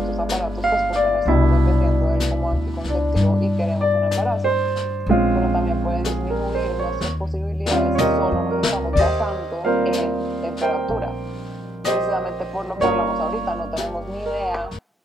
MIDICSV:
0, 0, Header, 1, 4, 480
1, 0, Start_track
1, 0, Tempo, 953895
1, 629, Time_signature, 4, 2, 24, 8
1, 2069, Tempo, 969305
1, 4469, Tempo, 958466
1, 7389, End_track
2, 0, Start_track
2, 0, Title_t, "Grand piano"
2, 0, Program_c, 0, 0
2, 0, Control_c, 0, 64, 127
2, 0, Note_on_c, 0, 56, 61
2, 0, Note_on_c, 0, 59, 52
2, 0, Note_on_c, 0, 62, 54
2, 0, Note_on_c, 0, 65, 64
2, 321, Note_on_c, 0, 77, 90
2, 470, Note_off_c, 0, 77, 0
2, 481, Note_on_c, 0, 74, 73
2, 627, Note_off_c, 0, 56, 0
2, 630, Note_off_c, 0, 59, 0
2, 632, Note_off_c, 0, 62, 0
2, 636, Control_c, 0, 64, 0
2, 638, Note_off_c, 0, 65, 0
2, 638, Note_on_c, 0, 55, 57
2, 639, Note_off_c, 0, 74, 0
2, 640, Note_on_c, 0, 47, 54
2, 640, Note_on_c, 0, 62, 55
2, 644, Note_on_c, 0, 64, 67
2, 719, Control_c, 0, 64, 127
2, 1448, Note_off_c, 0, 62, 0
2, 1455, Note_on_c, 0, 62, 52
2, 1916, Note_on_c, 0, 74, 74
2, 2213, Note_off_c, 0, 74, 0
2, 2233, Note_on_c, 0, 72, 79
2, 2551, Note_off_c, 0, 55, 0
2, 2552, Note_off_c, 0, 47, 0
2, 2552, Control_c, 0, 64, 0
2, 2554, Note_off_c, 0, 64, 0
2, 2555, Note_on_c, 0, 56, 59
2, 2557, Note_off_c, 0, 62, 0
2, 2557, Note_on_c, 0, 60, 51
2, 2561, Note_on_c, 0, 61, 53
2, 2562, Note_on_c, 0, 65, 65
2, 2635, Control_c, 0, 64, 127
2, 2957, Note_off_c, 0, 72, 0
2, 3035, Note_on_c, 0, 68, 44
2, 3154, Note_on_c, 0, 70, 49
2, 3258, Note_off_c, 0, 68, 0
2, 3275, Note_on_c, 0, 72, 54
2, 3358, Note_off_c, 0, 70, 0
2, 3397, Note_on_c, 0, 73, 54
2, 3417, Note_off_c, 0, 72, 0
2, 3509, Note_off_c, 0, 56, 0
2, 3510, Note_off_c, 0, 60, 0
2, 3512, Note_off_c, 0, 61, 0
2, 3512, Control_c, 0, 64, 0
2, 3513, Note_off_c, 0, 65, 0
2, 3559, Note_off_c, 0, 73, 0
2, 3603, Control_c, 0, 64, 127
2, 3846, Note_on_c, 0, 55, 52
2, 3849, Note_on_c, 0, 61, 47
2, 3850, Note_on_c, 0, 60, 49
2, 3854, Note_on_c, 0, 65, 61
2, 3970, Note_on_c, 0, 73, 61
2, 3987, Note_on_c, 0, 75, 76
2, 3990, Note_off_c, 0, 73, 0
2, 3995, Note_on_c, 0, 70, 53
2, 3998, Note_on_c, 0, 67, 53
2, 4240, Note_off_c, 0, 70, 0
2, 4248, Note_on_c, 0, 70, 50
2, 4426, Note_off_c, 0, 75, 0
2, 4454, Note_off_c, 0, 67, 0
2, 4456, Note_on_c, 0, 74, 73
2, 4473, Note_off_c, 0, 74, 0
2, 4474, Note_off_c, 0, 55, 0
2, 4475, Control_c, 0, 64, 0
2, 4476, Note_off_c, 0, 60, 0
2, 4476, Note_off_c, 0, 61, 0
2, 4478, Note_off_c, 0, 65, 0
2, 4485, Note_on_c, 0, 75, 74
2, 4488, Note_on_c, 0, 67, 51
2, 4491, Note_on_c, 0, 72, 51
2, 4550, Control_c, 0, 64, 127
2, 4578, Note_off_c, 0, 70, 0
2, 4808, Note_on_c, 0, 55, 46
2, 4812, Note_off_c, 0, 72, 0
2, 4812, Note_on_c, 0, 58, 40
2, 4813, Note_on_c, 0, 77, 68
2, 4815, Note_off_c, 0, 75, 0
2, 4818, Note_on_c, 0, 60, 42
2, 4818, Note_on_c, 0, 65, 45
2, 4819, Note_on_c, 0, 70, 52
2, 4820, Note_on_c, 0, 72, 54
2, 5295, Note_off_c, 0, 70, 0
2, 5296, Note_off_c, 0, 72, 0
2, 5300, Note_on_c, 0, 79, 70
2, 5302, Note_off_c, 0, 77, 0
2, 5302, Note_on_c, 0, 70, 52
2, 5304, Note_on_c, 0, 72, 52
2, 5421, Note_off_c, 0, 67, 0
2, 5750, Note_off_c, 0, 79, 0
2, 5917, Note_on_c, 0, 75, 79
2, 5919, Note_off_c, 0, 72, 0
2, 5927, Note_on_c, 0, 72, 56
2, 5928, Note_on_c, 0, 67, 61
2, 6234, Note_off_c, 0, 70, 0
2, 6364, Note_off_c, 0, 55, 0
2, 6372, Note_on_c, 0, 55, 42
2, 6377, Note_off_c, 0, 75, 0
2, 6382, Note_off_c, 0, 67, 0
2, 6382, Note_off_c, 0, 72, 0
2, 6387, Note_off_c, 0, 58, 0
2, 6394, Note_on_c, 0, 58, 38
2, 6398, Note_on_c, 0, 73, 84
2, 6400, Note_off_c, 0, 65, 0
2, 6400, Control_c, 0, 64, 0
2, 6405, Note_off_c, 0, 60, 0
2, 6406, Note_on_c, 0, 70, 53
2, 6407, Note_on_c, 0, 65, 55
2, 6410, Note_on_c, 0, 61, 41
2, 6422, Note_off_c, 0, 65, 0
2, 6429, Note_on_c, 0, 65, 47
2, 6491, Control_c, 0, 64, 127
2, 6884, Note_on_c, 0, 67, 38
2, 7115, Note_off_c, 0, 70, 0
2, 7123, Note_on_c, 0, 70, 41
2, 7260, Note_off_c, 0, 67, 0
2, 7332, Note_off_c, 0, 73, 0
2, 7339, Note_off_c, 0, 55, 0
2, 7350, Note_off_c, 0, 58, 0
2, 7356, Control_c, 0, 64, 0
2, 7358, Note_off_c, 0, 61, 0
2, 7367, Note_off_c, 0, 65, 0
2, 7389, Note_off_c, 0, 70, 0
2, 7389, End_track
3, 0, Start_track
3, 0, Title_t, "Upright bass"
3, 0, Program_c, 1, 32
3, 0, Note_on_c, 1, 31, 81
3, 609, Note_off_c, 1, 31, 0
3, 632, Note_on_c, 1, 36, 79
3, 1249, Note_off_c, 1, 36, 0
3, 1267, Note_on_c, 1, 38, 59
3, 1416, Note_off_c, 1, 38, 0
3, 1430, Note_on_c, 1, 37, 70
3, 1578, Note_off_c, 1, 37, 0
3, 1587, Note_on_c, 1, 43, 84
3, 2527, Note_off_c, 1, 43, 0
3, 2541, Note_on_c, 1, 34, 89
3, 3482, Note_off_c, 1, 34, 0
3, 3502, Note_on_c, 1, 39, 86
3, 4128, Note_off_c, 1, 39, 0
3, 4151, Note_on_c, 1, 41, 69
3, 4299, Note_off_c, 1, 41, 0
3, 4315, Note_on_c, 1, 37, 70
3, 4460, Note_off_c, 1, 37, 0
3, 4470, Note_on_c, 1, 39, 66
3, 5412, Note_off_c, 1, 39, 0
3, 5434, Note_on_c, 1, 34, 67
3, 6376, Note_off_c, 1, 34, 0
3, 6392, Note_on_c, 1, 31, 68
3, 7329, Note_off_c, 1, 31, 0
3, 7353, Note_on_c, 1, 30, 66
3, 7389, Note_off_c, 1, 30, 0
3, 7389, End_track
4, 0, Start_track
4, 0, Title_t, "Drums"
4, 146, Note_on_c, 9, 25, 32
4, 146, Note_on_c, 9, 38, 53
4, 146, Note_on_c, 9, 44, 54
4, 196, Note_off_c, 9, 38, 0
4, 196, Note_off_c, 9, 44, 0
4, 465, Note_on_c, 9, 38, 27
4, 515, Note_off_c, 9, 38, 0
4, 625, Note_off_c, 9, 25, 0
4, 625, Note_on_c, 9, 25, 37
4, 1107, Note_off_c, 9, 25, 0
4, 1107, Note_on_c, 9, 25, 39
4, 1107, Note_on_c, 9, 38, 46
4, 1107, Note_on_c, 9, 44, 53
4, 1157, Note_off_c, 9, 38, 0
4, 1157, Note_off_c, 9, 44, 0
4, 1429, Note_on_c, 9, 38, 30
4, 1480, Note_off_c, 9, 38, 0
4, 1590, Note_off_c, 9, 25, 0
4, 1590, Note_on_c, 9, 25, 36
4, 1590, Note_on_c, 9, 38, 31
4, 1640, Note_off_c, 9, 38, 0
4, 2069, Note_off_c, 9, 25, 0
4, 2069, Note_on_c, 9, 25, 39
4, 2069, Note_on_c, 9, 38, 52
4, 2069, Note_on_c, 9, 44, 66
4, 2119, Note_off_c, 9, 38, 0
4, 2119, Note_off_c, 9, 44, 0
4, 2388, Note_on_c, 9, 38, 28
4, 2438, Note_off_c, 9, 38, 0
4, 2547, Note_off_c, 9, 25, 0
4, 2547, Note_on_c, 9, 25, 32
4, 3026, Note_off_c, 9, 25, 0
4, 3026, Note_on_c, 9, 25, 42
4, 3026, Note_on_c, 9, 38, 51
4, 3026, Note_on_c, 9, 44, 60
4, 3076, Note_off_c, 9, 38, 0
4, 3076, Note_off_c, 9, 44, 0
4, 3505, Note_on_c, 9, 38, 48
4, 3554, Note_off_c, 9, 38, 0
4, 3736, Note_off_c, 9, 25, 0
4, 3827, Note_on_c, 9, 38, 66
4, 3876, Note_off_c, 9, 38, 0
4, 3986, Note_on_c, 9, 44, 61
4, 3986, Note_on_c, 9, 48, 66
4, 4035, Note_off_c, 9, 44, 0
4, 4035, Note_off_c, 9, 48, 0
4, 4307, Note_on_c, 9, 38, 98
4, 4356, Note_off_c, 9, 38, 0
4, 4468, Note_on_c, 9, 36, 52
4, 4472, Note_on_c, 9, 25, 25
4, 4472, Note_on_c, 9, 49, 51
4, 4518, Note_off_c, 9, 36, 0
4, 4522, Note_off_c, 9, 49, 0
4, 4954, Note_off_c, 9, 25, 0
4, 4954, Note_on_c, 9, 25, 27
4, 4954, Note_on_c, 9, 38, 34
4, 4954, Note_on_c, 9, 44, 45
4, 5004, Note_off_c, 9, 38, 0
4, 5004, Note_off_c, 9, 44, 0
4, 5274, Note_on_c, 9, 38, 26
4, 5324, Note_off_c, 9, 38, 0
4, 5432, Note_off_c, 9, 25, 0
4, 5432, Note_on_c, 9, 25, 30
4, 5914, Note_off_c, 9, 25, 0
4, 5914, Note_on_c, 9, 25, 30
4, 5914, Note_on_c, 9, 38, 40
4, 5914, Note_on_c, 9, 44, 50
4, 5964, Note_off_c, 9, 38, 0
4, 5964, Note_off_c, 9, 44, 0
4, 6395, Note_off_c, 9, 25, 0
4, 6395, Note_on_c, 9, 25, 24
4, 6395, Note_on_c, 9, 38, 24
4, 6445, Note_off_c, 9, 38, 0
4, 6875, Note_off_c, 9, 25, 0
4, 6875, Note_on_c, 9, 25, 34
4, 6875, Note_on_c, 9, 38, 40
4, 6875, Note_on_c, 9, 44, 48
4, 6925, Note_off_c, 9, 38, 0
4, 6925, Note_off_c, 9, 44, 0
4, 7349, Note_off_c, 9, 25, 0
4, 7349, Note_on_c, 9, 25, 31
4, 7349, Note_on_c, 9, 38, 27
4, 7389, Note_off_c, 9, 25, 0
4, 7389, Note_off_c, 9, 38, 0
4, 7389, End_track
0, 0, End_of_file